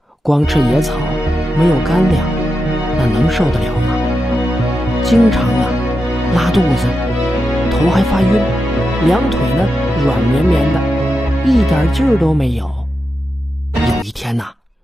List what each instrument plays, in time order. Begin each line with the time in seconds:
0.43 sub bass D#1, analog synth bass D#2, cello section D#3, analog synth pad F#3 A#3 D#4 D#5, viola section F#3 D#4, violin section A#4 F#5
0.71 analog synth bass D#3, viola section A#3 F#4, violin section F#4 D#5
0.99 analog synth bass D#3, viola section F#3 D#4, violin section A#4 F#5
1.27 analog synth bass D#2, viola section A#3 F#4, violin section F#4 D#5
1.54 analog synth bass D#2, viola section F#3 D#4, violin section A#4 F#5
1.82 analog synth bass D#2, viola section A#3 F#4, violin section F#4 D#5
2.10 analog synth bass D#2, viola section F#3 D#4, violin section A#4 F#5
2.38 analog synth bass D#3, viola section A#3 F#4, violin section F#4 D#5
2.65 analog synth bass D#3, viola section F#3 D#4, violin section A#4 F#5
2.93 analog synth bass D#2, viola section A#3 F#4, violin section F#4 D#5
3.20 analog synth bass D#2, viola section F#3 D#4, violin section A#4 F#5
3.48 analog synth bass D#2, viola section A#3 F#4, violin section F#4 D#5
3.76 sub bass B1, cello section B2, analog synth bass B2, analog synth pad F#3 B3 D#4 C#5, viola section B3 D#4, violin section B4 F#5
4.04 analog synth bass B3, viola section B3 C#4, violin section F#4 D#5
4.31 viola section B3 D#4, analog synth bass B3, violin section B4 F#5
4.59 analog synth bass B2, viola section B3 C#4, violin section F#4 D#5
4.87 analog synth bass B2, viola section B3 D#4, violin section B4 F#5
5.14 analog synth bass B2, viola section B3 C#4, violin section F#4 D#5
5.43 analog synth bass B2, viola section B3 D#4, violin section B4 F#5
5.70 analog synth bass B3, viola section B3 C#4, violin section F#4 D#5
5.98 analog synth bass B3, viola section B3 D#4, violin section B4 F#5
6.25 analog synth bass B2, viola section B3 C#4, violin section F#4 D#5
6.53 analog synth bass B2, viola section B3 D#4, violin section B4 F#5
6.82 analog synth bass B2, viola section B3 C#4, violin section F#4 D#5
7.09 sub bass B1, analog synth bass B2, cello section B2, analog synth pad G#3 B3 E4 C#5, viola section B3 E4, violin section B4 E5
7.37 analog synth bass B3, viola section B3 C#4, violin section G#4 C#5
7.65 analog synth bass B3, viola section B3 E4, violin section B4 E5
7.92 analog synth bass B2, viola section B3 C#4, violin section G#4 C#5
8.20 analog synth bass B2, viola section B3 E4, violin section B4 E5
8.48 analog synth bass B2, viola section B3 C#4, violin section G#4 C#5
8.76 analog synth bass B2, viola section B3 E4, violin section B4 E5
9.04 analog synth bass B3, viola section B3 C#4, violin section G#4 C#5
9.32 analog synth bass B3, viola section B3 E4, violin section B4 E5
9.60 analog synth bass B2, viola section B3 C#4, violin section G#4 C#5
9.88 analog synth bass B2, viola section B3 E4, violin section B4 E5
10.15 analog synth bass B2, viola section B3 C#4, violin section G#4 C#5
10.42 sub bass C#2, analog synth bass C#2, cello section C#3, analog synth pad G#3 C#4 E4 C#5, viola section G#3 E4, violin section C#5 E5
10.71 analog synth bass C#3, viola section C#4, violin section G#4 C#5
10.99 analog synth bass C#3, viola section G#3 E4, violin section C#5 E5
11.27 analog synth bass C#2, viola section C#4, violin section G#4 C#5
11.54 analog synth bass C#2, viola section G#3 E4, violin section C#5 E5
11.82 analog synth bass C#2, viola section C#4, violin section G#4 C#5
13.76 sub bass D#1, double bass section D#2, tuba D#2, analog synth bass D#2, cello section D#3, analog synth pad F#3 D#4 F#4 A#4, viola section A#3 D#4, violin section F#4 F#5 A#5, taiko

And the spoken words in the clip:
光吃野草没有干粮，那能受得了吗？经常啊拉肚子，头还发晕，两腿呢软绵绵的，一点劲儿都没有。有一天呐，